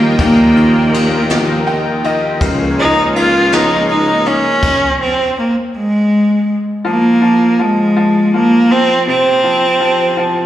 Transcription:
Already playing: D#2 D#3 F3 A#3 D#4 F4 A#4 D#5 G5
0.00 G4
0.19 D#2 A#2 F3 A#3, kick, ride
0.38 A#3
0.56 D#3 D#4, ride
0.75 A#3
0.93 D#3 D#4, ride
1.12 G4
1.30 D#3 F3, snare, ride
1.48 A#3
1.67 D#4 G5, ride
1.86 A#3
2.03 D#3 D#4 D#5, ride
2.22 G4
2.41 C#2 C#3 F3 F4 C#5 G#5, kick, ride
2.59 A#3
2.78 G#3 C#4 D#4, ride
2.96 A#3
3.15 A#3 C#4 F4, ride
3.33 G#4
3.51 F3 G#3 D#4, snare, ride
3.70 A#3
3.89 C#4 D#4, ride
4.07 A#3
4.26 A#3 C#4, ride
4.44 G#4
4.63 kick, crash
5.01 C4
5.39 A#3
5.76 G#3
6.85 F3 A#3
7.22 F3
7.59 F3 G#3
7.96 F3
8.34 F3 A#3
8.71 F3 C4
9.07 C3 C4
9.44 F3
9.80 F3
10.17 F3

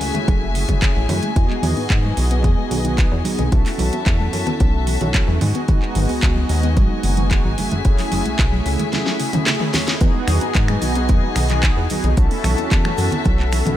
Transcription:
Already playing: A3 C#4 E4 F#4 G#4 E5 G#5
0.01 C#2 C#3, open hi-hat
0.14 G#3, closed hi-hat, low conga
0.28 F#1 C#3, kick, closed hi-hat, high conga
0.43 F#3
0.55 C#3, open hi-hat
0.68 F#1 G#3 A3 C#4 E4 G#4, kick, closed hi-hat, high conga, low conga
0.82 C#3, kick, clap, closed hi-hat
0.96 A1 E3
1.09 F#2 C#3 A3 C#4 E4 G#4, open hi-hat, high conga, low conga
1.23 G#3, closed hi-hat
1.35 E2 D#3 E3 B3 D#4 F#4 G#4 D#5, kick, closed hi-hat
1.50 G#3, clap
1.63 E2 D#3, open hi-hat, high conga
1.77 G#2 B3, open hi-hat
1.90 G#2 D#3, kick, clap, closed hi-hat
2.03 G#3, high conga
2.17 B1 D#3, open hi-hat
2.31 B3, closed hi-hat
2.43 E2 D#3, kick, closed hi-hat, high conga
2.58 G#3
2.71 B1 D#3, open hi-hat
2.84 D#3 B3 D#4 F#4 G#4, closed hi-hat, high conga
2.98 D#3, kick, clap, closed hi-hat
3.12 E2 E3
3.25 B1 D#3 B3 D#4 F#4 G#4, open hi-hat, high conga
3.39 B1 B3, closed hi-hat, low conga
3.51 B1 E3 C#4 E4 F#4 A4 E5 A5, kick, closed hi-hat
3.66 A3, clap, open hi-hat
3.78 B1 E3, open hi-hat, high conga
3.93 E2 B3, closed hi-hat
4.06 E2 E3, kick, clap, closed hi-hat
4.20 A3, high conga
4.33 F#2 E3, open hi-hat
4.47 B3, closed hi-hat, low conga
4.60 B1 E3, kick, closed hi-hat, high conga
4.74 A3
4.87 E3, open hi-hat
5.01 B1 E3 C#4 E4 F#4 A4, closed hi-hat, high conga, low conga
5.14 E3, kick, clap, closed hi-hat
5.28 E2 F#3
5.41 G#2 D#3 G#3 B3 D#4 F#4 D#5 G#5, open hi-hat, high conga, low conga
5.55 B3, closed hi-hat
5.68 G#1 D#3 G#3 B3 D#4 F#4, kick, closed hi-hat
5.82 G#3, clap
5.95 G#1 D#3, open hi-hat, high conga
6.09 C#2 B3, open hi-hat
6.22 C#2 D#3, kick, clap, closed hi-hat
6.36 G#3, high conga
6.49 D#2 D#3, open hi-hat
6.63 B3, closed hi-hat
6.77 G#1 D#3, kick, closed hi-hat, high conga
6.91 G#3
7.03 F#1 D#3, open hi-hat
7.17 D#3 G#3 B3 D#4 F#4, closed hi-hat, high conga
7.31 D#3, kick, clap, closed hi-hat
7.44 G#1 F#3
7.57 F#1 C#3 A3 C#4 E4 G#4 E5, open hi-hat, high conga
7.71 F#1 G#3, closed hi-hat, low conga
7.84 F#1 C#3 A3 C#4 E4 G#4, kick, closed hi-hat
7.99 F#3, clap, open hi-hat
8.12 F#1 C#3, open hi-hat, high conga
8.25 B1 G#3, closed hi-hat
8.39 B1 C#3, kick, clap, closed hi-hat
8.52 F#3, high conga
8.66 C#2 C#3, open hi-hat
8.79 G#3, closed hi-hat, low conga
8.93 C#3, snare, closed hi-hat, high conga
9.06 F#3, snare
9.20 C#3, open hi-hat
9.33 C#3 A3 C#4 E4 G#4, closed hi-hat, mid tom, high conga, low conga
9.46 C#3, snare, clap, closed hi-hat
9.60 A3, mid tom
9.74 A3 C#4 E4 G#4, snare, open hi-hat, high conga, low conga
9.87 A3, snare, closed hi-hat
10.00 E2 D#3 E3 B3 D#4 F#4 G#4 D#5 G#5, kick, closed hi-hat, cabasa
10.15 G#3
10.28 E2 D#3, finger snap, open hi-hat, high conga, cabasa
10.41 G#2 B3, closed hi-hat, cabasa
10.55 G#2 D#3, kick, clap, closed hi-hat, cabasa
10.68 G#3, finger snap, high conga, cabasa
10.82 B1 D#3, open hi-hat, cabasa
10.95 B3, closed hi-hat, cabasa
11.09 E2 D#3, kick, closed hi-hat, high conga, cabasa
11.24 G#3
11.36 B1 D#3, finger snap, open hi-hat, cabasa
11.49 D#3 B3 D#4 F#4 G#4, clap, closed hi-hat, high conga, cabasa
11.63 D#3, kick, clap, closed hi-hat, cabasa
11.77 E2 E3
11.90 B1 D#3 B3 D#4 F#4 G#4, open hi-hat, high conga, cabasa
12.04 B1 B3, closed hi-hat, low conga, cabasa
12.16 B1 E3 C#4 E4 F#4 A4 E5 A5, kick, closed hi-hat, cabasa
12.31 A3, open hi-hat
12.44 B1 E3, finger snap, open hi-hat, high conga, cabasa
12.58 E2 B3, closed hi-hat, cabasa
12.71 E2 E3, kick, clap, closed hi-hat, cabasa
12.84 A3, finger snap, high conga, cabasa
12.98 F#2 E3, open hi-hat, cabasa
13.11 B3, closed hi-hat, low conga, cabasa
13.24 B1 E3, kick, closed hi-hat, high conga, cabasa
13.39 A3, clap
13.52 E3, finger snap, open hi-hat, cabasa
13.66 B1 E3 C#4 E4 F#4 A4, closed hi-hat, high conga, low conga, cabasa

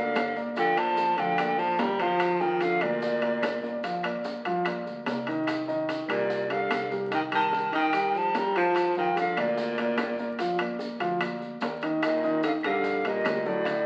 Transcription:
Already playing: D2 D3 A#3 A#4 D5 F5
0.16 G1, high bongo, low bongo, high timbale, low timbale, claves, maracas
0.36 A#3 A#4 D5, high bongo, maracas
0.56 D3 F3 F4 F5 G5, high bongo, high timbale, maracas
0.77 F3 A#3 A#4 D5 A5, high timbale, claves, maracas
0.97 high bongo, low timbale, maracas
1.18 D2 D3 F3 F4 F5 G5, high bongo, high timbale, maracas
1.38 A#3 A#4 D5, high bongo, high timbale, claves, maracas
1.58 A1 F3 A5, high bongo, maracas
1.79 G1 G3 A#3 A#4 D5 A#5, high bongo, low bongo, high timbale, low timbale, maracas
2.00 F3 F4 F5 A5, high bongo, high timbale, maracas
2.20 high bongo, high timbale, claves, maracas
2.41 D#3 F3 F4 F5 G5, maracas
2.61 D3 F5, high bongo, high timbale, low timbale, maracas
2.81 D2 A#2 A#3 A#4 D5, high bongo, high timbale, claves, maracas
3.02 high bongo, maracas
3.22 A#3 A#4 D5, high bongo, high timbale, maracas
3.42 G1, high bongo, low bongo, high timbale, low timbale, claves, maracas
3.63 A#3 A#4 D5, high bongo, maracas
3.83 F3 F4 F5, high bongo, high timbale, maracas
4.03 A#3 A#4 D5, high timbale, claves, maracas
4.24 high bongo, low timbale, maracas
4.45 G2 F3 F4 F5, high bongo, high timbale, maracas
4.65 A#3 A#4 D5, high bongo, high timbale, claves, maracas
4.86 D2, high bongo, maracas
5.06 C2 A#3 A#4 D5, high bongo, low bongo, high timbale, low timbale, maracas
5.27 D#3 D#4 D#5, high bongo, high timbale, maracas
5.47 high bongo, high timbale, claves, maracas
5.68 D#3 D#4 D#5, maracas
5.89 high bongo, high timbale, low timbale, maracas
6.08 C2 A#2 G3 G4 A#4 D5, high bongo, high timbale, claves, maracas
6.30 high bongo, maracas
6.50 D3 G3 G4 A#4 F5, high bongo, high timbale, maracas
6.71 C2, high bongo, low bongo, high timbale, low timbale, claves, maracas
6.90 G3 G4 A#4, high bongo, maracas
7.11 D#3 D#4 D#5 G5, high bongo, high timbale, maracas
7.31 D#3 G3 G4 A#4, high timbale, claves, maracas
7.35 A5
7.53 high bongo, low timbale, maracas
7.72 G2 D#3 D#4 D#5, high bongo, high timbale, maracas
7.77 G5
7.93 G3 G4 A#4, high bongo, high timbale, claves, maracas
8.14 F3 A5, high bongo, maracas
8.34 G2 G3 G4 A#4 A#5, high bongo, low bongo, high timbale, low timbale, maracas
8.56 F3 F4 F5 A5, high timbale, maracas
8.75 high bongo, high timbale, claves, maracas
8.97 D#3 F3 F4 F5 G5, maracas
9.16 D3 F5, high bongo, high timbale, low timbale, maracas
9.37 D2 A#2 A#3 A#4 D5, high bongo, high timbale, claves, maracas
9.58 high bongo, maracas
9.78 A#3 A#4 D5, high bongo, high timbale, maracas
9.98 G1, high bongo, low bongo, high timbale, low timbale, claves, maracas
10.19 A#3 A#4 D5, high bongo, maracas
10.39 F3 F4 F5, high bongo, high timbale, maracas
10.59 A#3 A#4 D5, high timbale, claves, maracas
10.79 high bongo, low timbale, maracas
11.00 D2 F3 F4 F5, high bongo, high timbale, maracas
11.21 A#3 A#4 D5, high bongo, high timbale, claves, maracas
11.41 high bongo, maracas
11.61 D#2 A#3 A#4 D5, high bongo, low bongo, high timbale, low timbale, maracas
11.81 D#3 D#4 D#5, high bongo, high timbale, maracas
12.02 A#2 D#5, high bongo, high timbale, claves, maracas
12.23 D#3 D#4 D#5, maracas
12.43 D3 F5, high bongo, high timbale, low timbale, maracas
12.63 A#1 D3 G3 G4 A#4 F5, high bongo, high timbale, claves, maracas
12.84 high bongo, maracas
13.05 A#2 G3 G4 A#4 D#5, high bongo, high timbale, maracas
13.25 D2, high bongo, low bongo, high timbale, low timbale, claves, maracas
13.45 A2 F#3 F#4 A4 D5, high bongo, maracas
13.65 D3 D4 D5, high bongo, high timbale, maracas

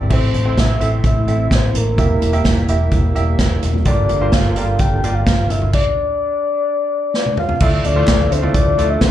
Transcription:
Already playing: G2 C4 E4 G4 A4 A#4 D5 E5
0.10 A1 A2 E3 A3 C4 E4 A4 C5 E5, kick, crash
0.34 A1, closed hi-hat, floor tom
0.45 C4 E4 A4 C5
0.57 A1 E5, kick, snare, closed hi-hat
0.80 A1 C4 E4 A4 E5, closed hi-hat
1.04 A1 E5, kick, closed hi-hat
1.27 A1 C4 E4 A4 E5, closed hi-hat
1.51 A1, kick, snare, closed hi-hat
1.55 C5
1.74 A1 A#4, closed hi-hat, floor tom
1.98 E1 E3 G3 A#3 E4 G4 E5, kick, closed hi-hat
2.22 E1, closed hi-hat, floor tom
2.33 A#3 E4 G4 E5, closed hi-hat
2.45 E1, kick, snare, closed hi-hat
2.57 closed hi-hat
2.68 E1 A#3 E4 G4 E5, closed hi-hat
2.91 E1, kick, closed hi-hat
3.15 E1 A#3 E4 G4 E5, closed hi-hat
3.39 E1, kick, snare, closed hi-hat
3.62 E1, closed hi-hat, floor tom
3.74 floor tom
3.85 G1 G2 D3 A#3 D4 F4 G4 A4 A#4 D5, kick, closed hi-hat
4.09 G1, closed hi-hat, floor tom
4.21 A#3 F4 G4 C5
4.32 G1 F5, kick, snare, closed hi-hat
4.44 closed hi-hat
4.56 G1 A#3 F4 G4 D5, closed hi-hat
4.79 G1 G5, kick, closed hi-hat
5.04 G1 A#3 F4 G4 D5, closed hi-hat
5.15 F5
5.26 G1, kick, snare, closed hi-hat
5.50 G1 E5, closed hi-hat, floor tom
5.62 floor tom
5.73 D5, kick, crash
7.14 snare
7.26 high tom
7.37 F5, mid tom
7.49 floor tom
7.60 D2 A2 D3 F3 A3 D4 E4 F4 A4 D5 E5, kick, crash
7.84 D2 D5, closed hi-hat, floor tom
7.96 A3 E4 F4 C5
8.07 D2, kick, snare, clap, closed hi-hat
8.31 D2 C5, closed hi-hat
8.43 A3 E4 F4 D5, floor tom
8.54 D2 D5, kick, closed hi-hat
8.78 D2 A3 E4 F4 D5, closed hi-hat
8.90 E5
9.01 D2 C5, kick, snare, clap, closed hi-hat

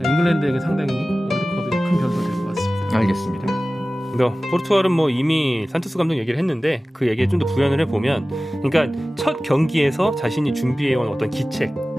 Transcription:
0.04 D#3 F5
0.27 G3
0.47 C4
0.68 G3
0.88 C4 D#5
1.08 G3
1.30 F3 D5
1.51 G3
1.71 F3 C5
1.93 G#3
2.15 D4
2.36 G#3
2.57 G2 B4
2.81 D3
3.03 G3
3.25 D3
3.43 C3 G3 D#4
3.48 B4
4.43 C5
7.19 G2
7.42 A#4
7.65 D4
7.87 A#3
8.08 D3
8.31 A#4
8.53 D4
8.74 A#3
8.97 D3
9.18 A#4
9.40 D4
9.62 A#3
9.84 D3
10.04 A#4
10.26 D4
10.47 A#3
10.69 D3
10.90 C5
11.12 D4
11.32 C4
11.54 A3
11.76 C5

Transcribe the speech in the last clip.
잉글랜드에게 상당히 월드컵의 큰 변수가 될 것 같습니다. 알겠습니다. 너 포르투갈은 뭐 이미 산토스 감독 얘기를 했는데 그 얘기에 좀 더 부연을 해보면 그러니까 첫 경기에서 자신이 준비해온 어떤 기책